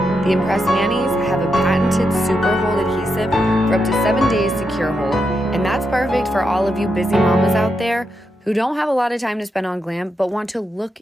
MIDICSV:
0, 0, Header, 1, 2, 480
1, 0, Start_track
1, 0, Key_signature, 3, "minor"
1, 0, Tempo, 586510
1, 1277, Time_signature, 6, 3, 24, 8
1, 2243, Tempo, 601805
1, 4163, Tempo, 638298
1, 4643, Tempo, 682594
1, 5603, Tempo, 645161
1, 7012, End_track
2, 0, Start_track
2, 0, Title_t, "Grand piano"
2, 0, Program_c, 0, 0
2, 0, Note_on_c, 0, 30, 98
2, 0, Note_on_c, 0, 42, 99
2, 0, Note_on_c, 0, 53, 78
2, 0, Note_on_c, 0, 71, 101
2, 0, Note_on_c, 0, 83, 127
2, 10, Control_c, 0, 64, 127
2, 78, Note_on_c, 0, 56, 83
2, 158, Note_off_c, 0, 53, 0
2, 203, Note_on_c, 0, 61, 85
2, 273, Note_off_c, 0, 56, 0
2, 322, Note_on_c, 0, 65, 86
2, 395, Note_off_c, 0, 61, 0
2, 438, Note_on_c, 0, 68, 91
2, 512, Note_off_c, 0, 65, 0
2, 528, Note_off_c, 0, 71, 0
2, 548, Note_on_c, 0, 85, 127
2, 555, Note_off_c, 0, 83, 0
2, 558, Note_on_c, 0, 65, 90
2, 558, Note_on_c, 0, 73, 110
2, 628, Note_off_c, 0, 68, 0
2, 672, Note_on_c, 0, 68, 89
2, 747, Note_off_c, 0, 65, 0
2, 788, Note_on_c, 0, 61, 84
2, 863, Note_off_c, 0, 68, 0
2, 910, Note_on_c, 0, 53, 78
2, 982, Note_off_c, 0, 61, 0
2, 1030, Note_on_c, 0, 49, 83
2, 1105, Note_off_c, 0, 53, 0
2, 1147, Note_on_c, 0, 53, 80
2, 1226, Note_off_c, 0, 49, 0
2, 1241, Note_off_c, 0, 85, 0
2, 1242, Note_off_c, 0, 30, 0
2, 1243, Note_off_c, 0, 73, 0
2, 1246, Note_off_c, 0, 42, 0
2, 1254, Note_on_c, 0, 85, 127
2, 1256, Note_on_c, 0, 30, 103
2, 1264, Note_on_c, 0, 42, 104
2, 1264, Note_on_c, 0, 73, 111
2, 1273, Note_off_c, 0, 53, 0
2, 1293, Control_c, 0, 64, 0
2, 1386, Note_on_c, 0, 54, 84
2, 1444, Control_c, 0, 64, 127
2, 1507, Note_on_c, 0, 57, 88
2, 1586, Note_off_c, 0, 54, 0
2, 1634, Note_on_c, 0, 61, 80
2, 1706, Note_off_c, 0, 57, 0
2, 1754, Note_on_c, 0, 66, 91
2, 1830, Note_off_c, 0, 61, 0
2, 1873, Note_on_c, 0, 69, 92
2, 1950, Note_off_c, 0, 66, 0
2, 1962, Note_off_c, 0, 73, 0
2, 1986, Note_on_c, 0, 90, 127
2, 1990, Note_off_c, 0, 85, 0
2, 1996, Note_on_c, 0, 78, 103
2, 1997, Note_on_c, 0, 66, 90
2, 2070, Note_off_c, 0, 69, 0
2, 2117, Note_on_c, 0, 69, 92
2, 2193, Note_off_c, 0, 66, 0
2, 2241, Note_on_c, 0, 61, 78
2, 2312, Note_off_c, 0, 69, 0
2, 2359, Note_on_c, 0, 54, 82
2, 2432, Note_off_c, 0, 61, 0
2, 2445, Note_off_c, 0, 78, 0
2, 2473, Note_off_c, 0, 90, 0
2, 2477, Note_on_c, 0, 49, 76
2, 2549, Note_off_c, 0, 54, 0
2, 2598, Note_on_c, 0, 54, 77
2, 2668, Note_off_c, 0, 49, 0
2, 2676, Note_off_c, 0, 30, 0
2, 2680, Note_off_c, 0, 42, 0
2, 2708, Note_on_c, 0, 81, 127
2, 2710, Note_on_c, 0, 33, 98
2, 2717, Note_on_c, 0, 69, 101
2, 2718, Note_off_c, 0, 54, 0
2, 2718, Note_on_c, 0, 45, 99
2, 2731, Control_c, 0, 64, 0
2, 2832, Note_on_c, 0, 57, 76
2, 2886, Control_c, 0, 64, 127
2, 2957, Note_on_c, 0, 61, 83
2, 3028, Note_off_c, 0, 57, 0
2, 3076, Note_on_c, 0, 66, 84
2, 3151, Note_off_c, 0, 61, 0
2, 3167, Note_off_c, 0, 69, 0
2, 3182, Note_on_c, 0, 83, 127
2, 3190, Note_on_c, 0, 71, 95
2, 3191, Note_on_c, 0, 61, 79
2, 3194, Note_off_c, 0, 81, 0
2, 3268, Note_off_c, 0, 66, 0
2, 3314, Note_on_c, 0, 57, 75
2, 3384, Note_off_c, 0, 61, 0
2, 3409, Note_off_c, 0, 33, 0
2, 3414, Note_off_c, 0, 45, 0
2, 3414, Note_off_c, 0, 71, 0
2, 3415, Note_on_c, 0, 85, 126
2, 3423, Note_on_c, 0, 73, 101
2, 3426, Note_off_c, 0, 83, 0
2, 3426, Note_on_c, 0, 35, 96
2, 3433, Note_off_c, 0, 57, 0
2, 3448, Control_c, 0, 64, 0
2, 3544, Note_on_c, 0, 54, 75
2, 3586, Control_c, 0, 64, 127
2, 3662, Note_on_c, 0, 56, 72
2, 3740, Note_off_c, 0, 54, 0
2, 3783, Note_on_c, 0, 62, 80
2, 3861, Note_off_c, 0, 56, 0
2, 3899, Note_on_c, 0, 66, 80
2, 3984, Note_off_c, 0, 62, 0
2, 4028, Note_on_c, 0, 68, 81
2, 4105, Note_off_c, 0, 66, 0
2, 4125, Note_off_c, 0, 73, 0
2, 4136, Note_off_c, 0, 35, 0
2, 4142, Note_on_c, 0, 83, 123
2, 4150, Note_on_c, 0, 71, 97
2, 4151, Note_on_c, 0, 37, 90
2, 4153, Note_off_c, 0, 85, 0
2, 4158, Note_off_c, 0, 68, 0
2, 4180, Control_c, 0, 64, 0
2, 4273, Note_on_c, 0, 53, 70
2, 4291, Control_c, 0, 64, 127
2, 4391, Note_on_c, 0, 56, 73
2, 4469, Note_off_c, 0, 53, 0
2, 4508, Note_on_c, 0, 61, 72
2, 4589, Note_off_c, 0, 56, 0
2, 4631, Note_on_c, 0, 65, 76
2, 4705, Note_off_c, 0, 61, 0
2, 4746, Note_on_c, 0, 61, 73
2, 4822, Note_off_c, 0, 65, 0
2, 4840, Note_off_c, 0, 71, 0
2, 4857, Note_on_c, 0, 80, 94
2, 4865, Note_off_c, 0, 83, 0
2, 4866, Note_on_c, 0, 56, 66
2, 4867, Note_on_c, 0, 68, 73
2, 4940, Note_off_c, 0, 61, 0
2, 4990, Note_on_c, 0, 61, 65
2, 5061, Note_off_c, 0, 56, 0
2, 5113, Note_on_c, 0, 56, 67
2, 5186, Note_off_c, 0, 61, 0
2, 5229, Note_on_c, 0, 53, 62
2, 5312, Note_off_c, 0, 56, 0
2, 5355, Note_on_c, 0, 44, 60
2, 5434, Note_off_c, 0, 53, 0
2, 5481, Note_on_c, 0, 53, 63
2, 5553, Note_off_c, 0, 44, 0
2, 5570, Note_off_c, 0, 37, 0
2, 5571, Note_off_c, 0, 68, 0
2, 5587, Note_on_c, 0, 42, 117
2, 5588, Note_on_c, 0, 49, 100
2, 5588, Note_on_c, 0, 78, 82
2, 5591, Note_on_c, 0, 61, 102
2, 5592, Note_on_c, 0, 57, 98
2, 5594, Note_off_c, 0, 80, 0
2, 5596, Note_on_c, 0, 66, 104
2, 5596, Note_on_c, 0, 69, 100
2, 5600, Note_off_c, 0, 53, 0
2, 5617, Control_c, 0, 64, 0
2, 5755, Control_c, 0, 64, 127
2, 5864, Note_off_c, 0, 42, 0
2, 5864, Note_off_c, 0, 49, 0
2, 5864, Note_off_c, 0, 78, 0
2, 5866, Note_off_c, 0, 57, 0
2, 5866, Note_off_c, 0, 61, 0
2, 5869, Note_off_c, 0, 66, 0
2, 5869, Note_off_c, 0, 69, 0
2, 5958, Control_c, 0, 64, 0
2, 7012, End_track
0, 0, End_of_file